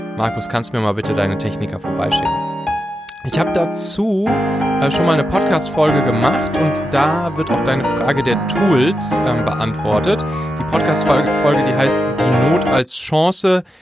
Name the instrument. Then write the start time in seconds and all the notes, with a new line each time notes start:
grand piano
Already playing: F3 G#3 D4 G5
0.23 F5
1.03 D#3 G#3 C#4
1.84 D#3 G3 C#4
2.12 G#5
2.25 A#5
2.67 G#5
3.32 F3 G#3 D#4
3.47 G5
4.26 G#1 G#2 C4 G#4 A#4 F5
4.60 C4 G#4 A#4 G5
4.93 C4 G#4 A#4 D#5
5.33 C4 G#4 A#4 D#5
5.48 F5
5.74 G#5
5.87 G1 G2 D#4 G4 C#5 F5
6.21 D#4 G4 C#5 F5
6.54 D#4 G4 C#5 G5
6.95 D#4 G4 C#5 D#5
7.10 A#5
7.36 C#6
7.49 A#1 A#2 D4 A#4 B4 G#5
7.82 D4 A#4 B4 A#5
7.91 F6
8.17 A#5
8.30 G#1 G#2
8.55 F4 G#4 C#5 G#5
8.70 A#5
8.98 G#5
9.11 D#2 D#3 D#4 G#4 C5 G#5
9.38 F6
9.52 D#6
9.79 G#5
9.92 D#2 D#3
10.18 D#6
10.32 C#6
10.59 A#5
10.73 G#1 G#2 D#4 G#4 A#4 C5 F5
11.06 D#4 G#4 A#4 C5 F5
11.26 D#4 G#4 A#4 C5 F5
11.52 D#4 G#4 A#4 C5 G#5
11.85 D#4 G#4 A#4 C5 D#5
12.18 D#4 G#4 A#4 C5 F5
12.32 G1 G2 D#4 G4 A#4 C#5 F5
12.65 D#4 G4 A#4 C#5 F5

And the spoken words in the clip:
Markus, kannst mir mal bitte deine Techniker vorbeischicken. Ich habe dazu äh, schon mal eine Podcast-Folge gemacht und da wird auch deine Frage der Tools ähm, beantwortet. Die Podcast-Folge, die heißt Die Not als Chance,